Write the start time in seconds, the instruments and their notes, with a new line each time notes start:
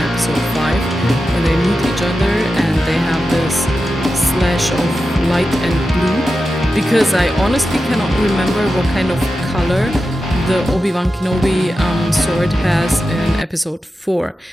Already playing: fingered electric bass A#1, distorted electric guitar A#2 F3 A#3
0.00 transistor combo organ F4 A#4 C#5
0.19 ride
0.26 tambourine
0.34 fingered electric bass A#1, distorted electric guitar A#2 F3 A#3, snare, ride, tambourine
0.53 distorted electric guitar A#2 F3 A#3, ride, tambourine
0.73 fingered electric bass F2, distorted electric guitar A#2 F3 A#3, kick, ride
0.82 tambourine
0.91 ride
1.07 fingered electric bass C#2, distorted electric guitar A#2 F3 A#3, snare, ride, tambourine
1.27 fingered electric bass A#1, distorted electric guitar A#2 F3 A#3, kick, ride, tambourine
1.39 tambourine
1.44 fingered electric bass C#2, distorted electric guitar A#2 F3 A#3, kick, ride
1.64 ride, tambourine
1.82 fingered electric bass G#1, distorted electric guitar A#2 F3 A#3, snare, ride, tambourine
1.94 tambourine
2.00 distorted electric guitar A#2 F3 A#3, ride
2.21 fingered electric bass A#1, distorted electric guitar A#2 F3 A#3, kick, ride, tambourine
2.28 tambourine
2.37 ride, tambourine
2.47 tambourine
2.54 fingered electric bass G#1, distorted electric guitar G#2 D#3, tambourine
2.58 distorted electric guitar G#3, snare, ride
2.73 fingered electric bass D#2, distorted electric guitar D#3 A#3, kick, tambourine
2.77 distorted electric guitar D#4, crash
2.93 fingered electric bass F1, distorted electric guitar F2 C3 F3, transistor combo organ F4 G#4 C5
3.14 ride
3.20 tambourine
3.29 fingered electric bass F1, distorted electric guitar F2 C3 F3, snare, ride, tambourine
3.47 distorted electric guitar F2 C3 F3, ride, tambourine
3.66 fingered electric bass C2, distorted electric guitar F2 C3 F3, kick, ride
3.77 tambourine
3.85 ride, tambourine
4.01 distorted electric guitar F2 C3 F3, ride, tambourine
4.05 fingered electric bass G#1, snare
4.21 fingered electric bass F1, distorted electric guitar F2 C3 F3, kick, ride, tambourine
4.40 fingered electric bass G#1, distorted electric guitar F2 C3 F3, kick, ride
4.59 ride
4.71 tambourine
4.77 fingered electric bass D#2, distorted electric guitar F2 C3 F3, snare, ride, tambourine
4.96 distorted electric guitar F2 C3 F3, ride, tambourine
5.15 fingered electric bass F1, distorted electric guitar F2 C3 F3, kick, ride
5.24 tambourine
5.33 ride, tambourine
5.51 fingered electric bass A#1, distorted electric guitar F2 C3 F3, snare, ride, tambourine
5.68 fingered electric bass C2, distorted electric guitar F2 C3 F3, kick, ride, tambourine
5.81 tambourine
5.88 fingered electric bass D#2, distorted electric guitar D#3 A#3 D#4, transistor combo organ G4, kick, ride
5.93 transistor combo organ D#4 A#4
6.07 ride
6.17 tambourine
6.26 fingered electric bass D#2, distorted electric guitar D#3 A#3 D#4, snare, ride, tambourine
6.45 distorted electric guitar D#3 A#3 D#4, ride, tambourine
6.61 fingered electric bass A#2, distorted electric guitar D#3 A#3 D#4, kick, ride
6.72 tambourine
6.81 ride, tambourine
6.99 fingered electric bass G2, distorted electric guitar D#3 A#3 D#4, snare, ride, tambourine
7.18 fingered electric bass D#2, distorted electric guitar D#3 A#3 D#4, kick, ride, tambourine
7.36 fingered electric bass F1, distorted electric guitar F2 C3 F3, transistor combo organ F4 G#4 C5, kick, ride, tambourine
7.46 tambourine
7.54 ride, tambourine
7.63 tambourine
7.70 distorted electric guitar F2 C3 F3, ride, tambourine
7.75 fingered electric bass D#2, snare
7.90 distorted electric guitar F2 C3 F3, ride, tambourine
8.00 tambourine
8.09 fingered electric bass F1, distorted electric guitar F2 C3 F3, kick, ride, tambourine
8.18 tambourine
8.28 ride, tambourine
8.39 tambourine
8.46 fingered electric bass A#1, distorted electric guitar F2 C3 F3, snare, ride, tambourine
8.57 tambourine
8.66 fingered electric bass C2, distorted electric guitar F2 C3 F3, snare, tambourine
8.84 fingered electric bass F1, distorted electric guitar F2 C3 F3, transistor combo organ F4 G#4 C5, kick, open hi-hat, tambourine
9.11 fingered electric bass F1, distorted electric guitar F2 C3
9.21 fingered electric bass C2, distorted electric guitar C3 G3 C4, kick, snare, open hi-hat, tambourine
9.38 fingered electric bass F1, distorted electric guitar F2 C3, tambourine
9.47 fingered electric bass F1, distorted electric guitar F2 C3
9.58 fingered electric bass F1, distorted electric guitar F2 C3, kick, open hi-hat
9.65 fingered electric bass F1, distorted electric guitar F2 C3
9.76 tambourine
9.82 fingered electric bass G#1, distorted electric guitar G#2
9.87 distorted electric guitar D#3
9.93 fingered electric bass F1, distorted electric guitar F2, kick, snare, open hi-hat, tambourine
9.97 distorted electric guitar C3
10.02 fingered electric bass F1, distorted electric guitar F2 C3
10.11 tambourine
10.20 fingered electric bass F1, distorted electric guitar F2 C3 F3
10.30 kick, open hi-hat, tambourine
10.47 fingered electric bass A#1, distorted electric guitar A#2 F3
10.57 fingered electric bass F1, distorted electric guitar F2 C3
10.66 kick, snare, open hi-hat, tambourine
10.85 tambourine
11.05 kick, open hi-hat
11.22 tambourine
11.31 fingered electric bass F1, distorted electric guitar F2 C3
11.42 kick, snare, open hi-hat, tambourine
11.49 fingered electric bass G#1, distorted electric guitar G#2 D#3
11.57 muted fingered electric bass stroke, muted distorted electric guitar stroke, tambourine
11.77 fingered electric bass G#1, distorted electric guitar G#2 D#3 G#3, transistor combo organ D#4 G#4 D#5, kick, open hi-hat, tambourine
12.05 fingered electric bass G#1, distorted electric guitar G#2 D#3
12.14 fingered electric bass D#2, distorted electric guitar D#3 A#3 D#4, kick, open hi-hat, tambourine
12.19 snare
12.33 fingered electric bass G#1, distorted electric guitar G#2 D#3, tambourine
12.43 fingered electric bass G#1, distorted electric guitar G#2 D#3
12.53 fingered electric bass G#1, distorted electric guitar G#2 D#3, kick, open hi-hat
12.61 fingered electric bass G#1, distorted electric guitar G#2 D#3
12.71 tambourine
12.80 fingered electric bass A#1, distorted electric guitar A#2 F3
12.89 fingered electric bass G#1, distorted electric guitar G#2 D#3, kick, open hi-hat, tambourine
12.93 snare
12.99 fingered electric bass G#1, distorted electric guitar G#2 D#3
13.07 tambourine
13.17 fingered electric bass G#1, distorted electric guitar G#2 D#3 G#3
13.26 kick, open hi-hat, tambourine